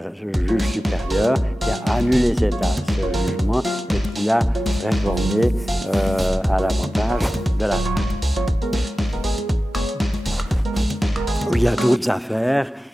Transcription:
0.34 D#1, kick, closed hi-hat
0.48 F#3 F4 C#5, closed hi-hat
0.59 A#1, snare, open hi-hat, high conga
0.74 closed hi-hat
0.85 kick, snare, closed hi-hat
0.99 D#1 F#3 F4 C#5, closed hi-hat
1.10 G#1 F#3 F4 A#4, open hi-hat
1.24 closed hi-hat, high conga
1.36 kick, closed hi-hat
1.61 F#1 F#3 F4 F5, open hi-hat
1.75 closed hi-hat
1.87 kick, snare, closed hi-hat
2.00 closed hi-hat, high conga
2.12 D#1, open hi-hat, low conga
2.26 closed hi-hat
2.37 D#1, kick, closed hi-hat
2.51 F#3 F4 C#5, closed hi-hat
2.63 A#1, open hi-hat, high conga
2.77 closed hi-hat, low conga
2.88 kick, snare, closed hi-hat
3.02 D#1 F#3 F4 C#5, closed hi-hat
3.13 G#1 F#3 F4 A#4, open hi-hat
3.27 closed hi-hat, high conga, low conga
3.39 kick, closed hi-hat
3.53 open hi-hat
3.64 F#3 F4 F5, open hi-hat
3.79 closed hi-hat
3.90 D#1, kick, snare, closed hi-hat
4.04 closed hi-hat, high conga
4.15 open hi-hat
4.30 closed hi-hat
4.41 D#1, kick, closed hi-hat
4.55 F#3 F4 C#5, closed hi-hat
4.66 A#1, snare, open hi-hat, high conga
4.80 closed hi-hat
4.92 kick, snare, closed hi-hat
5.05 D#1 F#3 F4 C#5, closed hi-hat
5.17 G#1 F#3 F4 A#4, open hi-hat
5.31 closed hi-hat, high conga
5.43 kick, closed hi-hat
5.68 F#1 F#3 F4 F5, open hi-hat
5.82 closed hi-hat
5.93 kick, snare, closed hi-hat
6.07 closed hi-hat, high conga
6.19 D#1, open hi-hat, low conga
6.33 closed hi-hat
6.44 D#1, kick, closed hi-hat
6.58 F#3 F4 C#5, closed hi-hat
6.70 A#1, open hi-hat, high conga
6.83 closed hi-hat, low conga
6.95 kick, snare, closed hi-hat
7.09 D#1 F#3 F4 C#5, closed hi-hat
7.20 G#1 F#3 F4 A#4, kick, open hi-hat
7.34 closed hi-hat, high conga, low conga
7.46 kick, closed hi-hat
7.60 open hi-hat
7.71 D#1 F#3 F4 C#5, open hi-hat
7.85 F#3 F4 C#5, closed hi-hat
7.97 kick, snare, closed hi-hat
8.10 closed hi-hat, high conga
8.22 C#2, open hi-hat
8.36 G#1 F#3 F4 C#5, closed hi-hat
8.48 D#1, kick, closed hi-hat
8.61 G#3 B3 A#4, closed hi-hat
8.73 A#1, snare, open hi-hat, high conga
8.87 closed hi-hat
8.98 kick, snare, closed hi-hat
9.12 D#1 G#3 B3 A#4, closed hi-hat
9.24 G#1 G#3 B3 G#4, open hi-hat
9.38 closed hi-hat, high conga
9.49 kick, closed hi-hat
9.74 F#1 G#3 B3 C#5, finger snap, open hi-hat
9.89 closed hi-hat
10.00 kick, snare, closed hi-hat
10.14 closed hi-hat, high conga
10.26 D#1, open hi-hat, low conga
10.40 finger snap, closed hi-hat
10.51 D#1, kick, closed hi-hat
10.65 G#3 B3 A#4, closed hi-hat
10.76 A#1, open hi-hat, high conga
10.90 closed hi-hat, low conga
11.02 kick, snare, closed hi-hat
11.16 D#1 G#3 B3 A#4, finger snap, closed hi-hat
11.27 G#1 G#3 B3 G#4, open hi-hat
11.41 closed hi-hat, high conga, low conga
11.53 kick, closed hi-hat
11.67 open hi-hat
11.78 G#3 B3 C#5, finger snap, open hi-hat
11.92 closed hi-hat

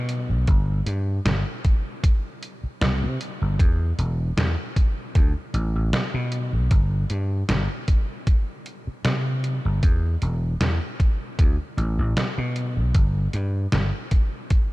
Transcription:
Already playing: B2
0.09 closed hi-hat
0.30 B1
0.47 G1, kick, closed hi-hat
0.86 G2, closed hi-hat
1.25 G1, snare, closed hi-hat
1.65 kick, closed hi-hat
2.04 kick, closed hi-hat
2.43 closed hi-hat
2.64 muted slap bass stroke
2.81 C2, snare, closed hi-hat
3.02 C3
3.21 closed hi-hat
3.42 G1
3.59 E2, kick, closed hi-hat
3.98 E1, closed hi-hat
4.37 E2, snare, closed hi-hat
4.76 kick, closed hi-hat
5.15 D2, kick, closed hi-hat
5.54 A1, closed hi-hat
5.76 A1
5.93 snare, closed hi-hat
6.14 B2
6.32 closed hi-hat
6.53 B1
6.71 G1, kick, closed hi-hat
7.10 G2, closed hi-hat
7.49 G1, snare, closed hi-hat
7.88 kick, closed hi-hat
8.27 kick, closed hi-hat
8.66 closed hi-hat
8.87 muted slap bass stroke
9.05 C3, snare, closed hi-hat
9.44 closed hi-hat
9.65 G1
9.83 E2, kick, closed hi-hat
10.22 E1, closed hi-hat
10.61 E2, snare, closed hi-hat
11.00 kick, closed hi-hat
11.39 D2, kick, closed hi-hat
11.77 A1, closed hi-hat
11.98 A1
12.17 snare, closed hi-hat
12.38 B2
12.56 closed hi-hat
12.77 B1
12.95 G1, kick, closed hi-hat
13.33 G2, closed hi-hat
13.72 G1, snare, closed hi-hat
14.11 kick, closed hi-hat
14.50 kick, closed hi-hat

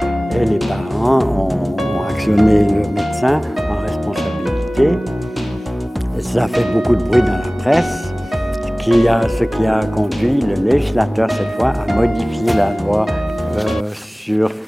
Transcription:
0.00 C#2 F3 G#3 C#4 F4 F5, closed hi-hat
0.31 C#2, closed hi-hat
0.46 closed hi-hat
0.61 C#2, snare, closed hi-hat
0.91 C#2, open hi-hat
1.05 closed hi-hat
1.20 C#2, kick, closed hi-hat, high tom
1.50 C#2, closed hi-hat, mid tom
1.65 closed hi-hat
1.78 C#2 C#5, closed hi-hat, mid tom
1.95 mid tom
2.09 C#2, floor tom, open hi-hat
2.24 closed hi-hat, floor tom
2.38 D#2 F#3 A#3 D#4 F4 F5, kick, closed hi-hat
2.69 D#2, closed hi-hat
2.84 closed hi-hat
2.97 D#2 F5, snare, closed hi-hat
3.28 D#2, closed hi-hat
3.43 closed hi-hat
3.56 D#2 D#5, kick, closed hi-hat
3.88 D#2, closed hi-hat
4.03 closed hi-hat
4.16 D#2 C#5, snare, closed hi-hat
4.45 A#1 B4, kick, closed hi-hat
4.62 closed hi-hat
4.77 B1 F#3 B3 D#4 F#4, closed hi-hat
5.06 B1, closed hi-hat
5.22 closed hi-hat
5.36 B1, snare, closed hi-hat
5.66 B1, closed hi-hat
5.80 closed hi-hat
5.96 B1, kick, closed hi-hat
6.25 B1, closed hi-hat
6.40 closed hi-hat
6.53 B1 D#5, snare, closed hi-hat
6.85 F1, kick, closed hi-hat
7.00 closed hi-hat
7.13 F#1 G#3 A#3 C#4 F#4 F#5, kick, closed hi-hat
7.44 F#1, closed hi-hat
7.59 closed hi-hat
7.72 F#1 F#5, snare, closed hi-hat
8.03 F#1, closed hi-hat
8.18 closed hi-hat
8.32 F#1 D#5, kick, closed hi-hat
8.63 F#1, closed hi-hat
8.78 closed hi-hat
8.91 F#1 C#5, snare, closed hi-hat
9.21 F#1 B4, kick, closed hi-hat
9.37 closed hi-hat
9.52 G#1 G#3 B3 D#4 G#4, closed hi-hat
9.82 G#1, closed hi-hat
9.97 closed hi-hat
10.11 G#1, snare, closed hi-hat
10.41 G#1, closed hi-hat
10.56 closed hi-hat
10.71 G#1, kick, closed hi-hat
11.01 G#1, closed hi-hat
11.16 closed hi-hat
11.29 G#1 D#5, snare, closed hi-hat
11.60 C#2, kick, closed hi-hat
11.75 closed hi-hat
11.88 D#2 F#3 A#3 D#4 F4 F5, kick, closed hi-hat
12.19 D#2, closed hi-hat
12.34 closed hi-hat
12.48 D#2 F5, snare, closed hi-hat
12.79 D#2, closed hi-hat
12.93 closed hi-hat
13.07 D#2 D#5, kick, closed hi-hat
13.38 D#2, closed hi-hat
13.53 closed hi-hat
13.66 D#2 C#5, snare, closed hi-hat

